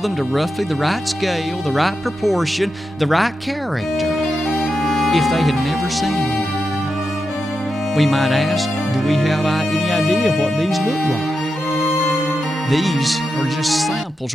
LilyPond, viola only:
\new Staff \with { instrumentName = "Viola" } { \time 4/4 \key ees \major \tempo 4 = 69 ees'1 | ees'4 d'8 c'8 bes8 ees'8 d'4 | c'4 c'4 f'8 ees'4. | ees'4 ees'8 d'8 c'8 bes8 ees'4 | }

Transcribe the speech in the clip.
them to roughly the right scale, the right proportion, the right character, if they had never seen one? We might ask, do we have any idea of what these look like? These are just samples